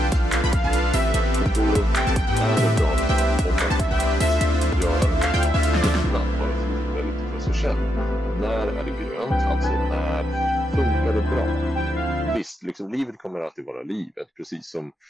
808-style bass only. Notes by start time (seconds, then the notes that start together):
Already playing: B1
0.12 B1
0.44 B1
0.64 B1
0.94 A1
1.14 A1
1.46 A1
1.75 A1
2.07 A1
2.27 A2
2.57 A2
2.77 C2
3.09 C2
3.39 C2
3.70 C2
3.91 C2
4.20 D2
4.41 D2
4.72 D2
5.02 D2
5.34 D2
5.54 D2
5.84 D2
6.04 B1
7.47 A1
9.30 C2
10.73 D2